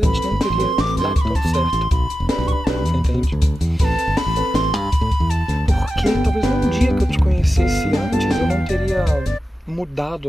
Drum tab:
HH |x--x--x--x--x--x--x--x--x--x--|x--x--x--x--x--x--x--x--x--x--|x--x--x--x--x--x--x--x--x--x--|x--x--x--x--x--x--x--x--------|
SD |---o--o--o--o--o-----o-----o--|------o-----o-----o-----------|------o-----o--------------o--|------o-----o--------o--------|
BD |o-----------------o--o--------|o--------o--------o--o--o-----|o-----------------o--o--------|o--------o--------o--o--o-o-o-|

HH |x--x--x--x--x--x--x--x--x--x--|
SD |------o-----o--------------o--|
BD |o-----------------------o-----|